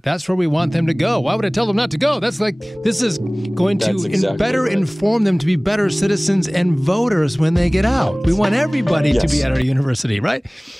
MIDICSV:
0, 0, Header, 1, 5, 480
1, 0, Start_track
1, 0, Key_signature, 0, "major"
1, 0, Tempo, 869565
1, 332, Time_signature, 4, 2, 24, 8
1, 5310, End_track
2, 0, Start_track
2, 0, Title_t, "Felt piano"
2, 0, Program_c, 0, 0
2, 4412, Note_on_c, 0, 72, 77
2, 4894, Note_on_c, 0, 74, 108
2, 4906, Note_off_c, 0, 72, 0
2, 5310, Note_off_c, 0, 74, 0
2, 5310, End_track
3, 0, Start_track
3, 0, Title_t, "Tine electric piano"
3, 0, Program_c, 1, 4
3, 324, Note_on_c, 1, 48, 79
3, 332, Note_on_c, 1, 57, 61
3, 338, Note_on_c, 1, 62, 63
3, 348, Note_on_c, 1, 64, 70
3, 439, Control_c, 1, 64, 127
3, 997, Note_off_c, 1, 48, 0
3, 1001, Note_off_c, 1, 57, 0
3, 1004, Note_off_c, 1, 62, 0
3, 1009, Note_off_c, 1, 64, 0
3, 1437, Note_on_c, 1, 72, 53
3, 1441, Note_on_c, 1, 69, 46
3, 1519, Note_off_c, 1, 69, 0
3, 1525, Note_on_c, 1, 69, 64
3, 1527, Note_off_c, 1, 72, 0
3, 1665, Note_off_c, 1, 69, 0
3, 1682, Note_on_c, 1, 67, 60
3, 1684, Note_on_c, 1, 64, 52
3, 1762, Note_on_c, 1, 46, 74
3, 1766, Note_on_c, 1, 56, 75
3, 1772, Note_on_c, 1, 61, 73
3, 1778, Control_c, 1, 64, 0
3, 1779, Note_on_c, 1, 62, 76
3, 1784, Note_on_c, 1, 66, 89
3, 1876, Control_c, 1, 64, 127
3, 1907, Note_off_c, 1, 67, 0
3, 1908, Note_off_c, 1, 64, 0
3, 2170, Note_off_c, 1, 46, 0
3, 2172, Note_off_c, 1, 56, 0
3, 2175, Note_off_c, 1, 61, 0
3, 2179, Note_off_c, 1, 62, 0
3, 2181, Note_off_c, 1, 66, 0
3, 2240, Note_on_c, 1, 51, 67
3, 2245, Note_on_c, 1, 62, 68
3, 2253, Note_on_c, 1, 65, 57
3, 2258, Control_c, 1, 64, 0
3, 2259, Note_on_c, 1, 67, 75
3, 2341, Control_c, 1, 64, 127
3, 2915, Note_off_c, 1, 51, 0
3, 2917, Note_off_c, 1, 62, 0
3, 2921, Note_off_c, 1, 65, 0
3, 2924, Note_off_c, 1, 67, 0
3, 3217, Note_on_c, 1, 51, 73
3, 3221, Note_on_c, 1, 62, 68
3, 3231, Note_on_c, 1, 65, 71
3, 3238, Note_on_c, 1, 67, 88
3, 3883, Note_off_c, 1, 51, 0
3, 3885, Note_off_c, 1, 62, 0
3, 3890, Note_off_c, 1, 65, 0
3, 3894, Note_off_c, 1, 67, 0
3, 4168, Note_on_c, 1, 48, 73
3, 4173, Note_on_c, 1, 57, 70
3, 4179, Control_c, 1, 64, 0
3, 4181, Note_on_c, 1, 62, 64
3, 4189, Note_on_c, 1, 64, 88
3, 4288, Control_c, 1, 64, 127
3, 4516, Note_off_c, 1, 48, 0
3, 4518, Note_off_c, 1, 57, 0
3, 4522, Note_off_c, 1, 62, 0
3, 4526, Note_off_c, 1, 64, 0
3, 4644, Note_on_c, 1, 48, 68
3, 4650, Note_on_c, 1, 57, 65
3, 4661, Note_on_c, 1, 62, 68
3, 4666, Note_on_c, 1, 64, 79
3, 4827, Note_off_c, 1, 48, 0
3, 4830, Note_off_c, 1, 57, 0
3, 4836, Note_off_c, 1, 62, 0
3, 4838, Note_off_c, 1, 64, 0
3, 4887, Note_on_c, 1, 50, 63
3, 4897, Note_on_c, 1, 57, 62
3, 4903, Note_on_c, 1, 62, 65
3, 4911, Note_on_c, 1, 67, 70
3, 5310, Note_off_c, 1, 50, 0
3, 5310, Note_off_c, 1, 57, 0
3, 5310, Note_off_c, 1, 62, 0
3, 5310, Note_off_c, 1, 67, 0
3, 5310, End_track
4, 0, Start_track
4, 0, Title_t, "Sub bass"
4, 0, Program_c, 2, 38
4, 4174, Note_on_c, 2, 36, 99
4, 4396, Note_off_c, 2, 36, 0
4, 5031, Note_on_c, 2, 35, 88
4, 5310, Note_off_c, 2, 35, 0
4, 5310, End_track
5, 0, Start_track
5, 0, Title_t, "Drums"
5, 4172, Note_on_c, 9, 36, 96
5, 4177, Note_on_c, 9, 42, 67
5, 4227, Note_off_c, 9, 36, 0
5, 4232, Note_off_c, 9, 42, 0
5, 4320, Note_on_c, 9, 42, 45
5, 4375, Note_off_c, 9, 42, 0
5, 4424, Note_on_c, 9, 42, 58
5, 4480, Note_off_c, 9, 42, 0
5, 4551, Note_on_c, 9, 36, 84
5, 4565, Note_on_c, 9, 42, 49
5, 4606, Note_off_c, 9, 36, 0
5, 4620, Note_off_c, 9, 42, 0
5, 4659, Note_on_c, 9, 42, 85
5, 4661, Note_on_c, 9, 37, 105
5, 4714, Note_off_c, 9, 42, 0
5, 4716, Note_off_c, 9, 37, 0
5, 4818, Note_on_c, 9, 42, 41
5, 4873, Note_off_c, 9, 42, 0
5, 4903, Note_on_c, 9, 42, 72
5, 4958, Note_off_c, 9, 42, 0
5, 5029, Note_on_c, 9, 36, 83
5, 5035, Note_on_c, 9, 42, 55
5, 5084, Note_off_c, 9, 36, 0
5, 5090, Note_off_c, 9, 42, 0
5, 5134, Note_on_c, 9, 42, 79
5, 5190, Note_off_c, 9, 42, 0
5, 5273, Note_on_c, 9, 42, 54
5, 5310, Note_off_c, 9, 42, 0
5, 5310, End_track
0, 0, End_of_file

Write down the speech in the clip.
That's where we want them to go. Why would I tell them not to go? That's like this is going to exactly in, better right. inform them to be better citizens and voters when they get out. Right. We want everybody yes. to be at our university, right?